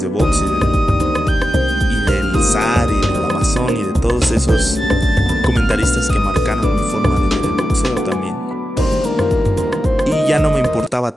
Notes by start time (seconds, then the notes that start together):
Already playing: D3 F#3 A3 B3 C#4 D4 E4 F#4 A4 B4 E5 F#5 A5
0.19 C2 D#3 G3 A#3 C4 D4 D#4 G4 A#4 C5 D#6, kick, low conga, shaker
0.35 high conga, shaker
0.47 D#6, shaker
0.61 A#1 D#3 G3 A#3 D4 D#4 A#4 C5, cross-stick, mid tom, shaker
0.73 kick, shaker
0.88 C2 D#3 G3 A#3 D4, mid tom, high conga, shaker
1.00 D#4 A#4 C5, low conga, shaker
1.15 D#2, cross-stick, shaker
1.27 G6, kick, shaker
1.42 cross-stick, shaker
1.53 C2 D#4 A#4 C5, high conga, shaker
1.68 shaker
1.81 kick, shaker
1.95 shaker
2.07 A#1 D#4 A#4 C5 F6, cross-stick, open hi-hat, high conga, low conga, shaker
2.22 high conga, shaker
2.34 D#3 G3 A#3 D#4 F4 A#4 C5 D#6, kick, low conga, shaker
2.49 high conga, shaker
2.61 shaker
2.75 C2 D#3 G3 A#3 D4 D#4 A#4 C5, mid tom, shaker
2.88 kick, shaker
3.02 D3 G3 A#3 D4, snare, mid tom, high conga, shaker
3.09 D#3
3.14 D#4 A#4 C5, low conga, shaker
3.30 cross-stick, shaker
3.41 kick, shaker
3.56 cross-stick, shaker
3.68 D#4 A#4 C5, cross-stick, high conga, shaker
3.83 shaker
3.95 C2, kick, shaker
4.10 cross-stick, shaker
4.21 A#1 D#4 A#4 C5, snare, open hi-hat, high conga, low conga, shaker
4.36 C2, high conga, shaker
4.48 B1 D3 F#3 A3 B3 C#4 D4 F#4 A4 B4 G6, kick, low conga, shaker
4.63 high conga, shaker
4.75 A6, shaker
4.90 A#1 D3 F#3 A3 D4 A4 B4, cross-stick, mid tom, shaker
5.02 kick, shaker
5.17 B1 D3 F#3 A3 A#3, mid tom, high conga, shaker
5.26 B3 D4 A4 B4, low conga, shaker
5.44 C2, cross-stick, shaker
5.56 F6, kick, shaker
5.71 cross-stick, shaker
5.82 B1 D4 A4 B4, high conga, shaker
5.97 shaker
6.09 D#6, kick, shaker
6.24 shaker
6.36 A#1 D4 A4 B4, cross-stick, open hi-hat, high conga, low conga, shaker
6.51 high conga, shaker
6.62 D3 F#3 A3 D4 A4 B4 D6, kick, low conga, shaker
6.78 high conga, shaker
6.89 shaker
7.04 B1 D3 F#3 A3 B3 D4 A4 B4, cross-stick, mid tom, shaker
7.16 kick, shaker
7.31 D3 F#3 A3 E4, snare, high conga, shaker
7.43 D4 A4 B4, low conga, shaker
7.58 cross-stick, shaker
7.70 kick, shaker
7.85 cross-stick, snare, shaker
7.96 D4 A4 B4 F#5, cross-stick, high conga, shaker
8.12 G#5, cross-stick, shaker
8.24 A5
8.51 B5
8.76 C2 C3 D#3 G3 A#3 D4 D#4 A#4 C5 D#5, kick, crash, low conga, shaker
8.92 high conga, shaker
9.03 C2 D#3 G3 A#3 D4 A#4, shaker
9.18 C2 D#3 G3 A#3 D#4 F4 A#4 C5, cross-stick, mid tom, shaker
9.31 kick, shaker
9.45 mid tom, high conga, shaker
9.57 D#4 A#4 C5, low conga, shaker
9.72 cross-stick, shaker
9.84 C5, kick, shaker
9.99 cross-stick, shaker
10.10 D#4 A#4 C5 D#5, high conga, shaker
10.26 shaker
10.38 kick, shaker
10.53 shaker
10.64 D#4 A#4 C5 D#5, cross-stick, high conga, low conga, shaker
10.79 high conga, shaker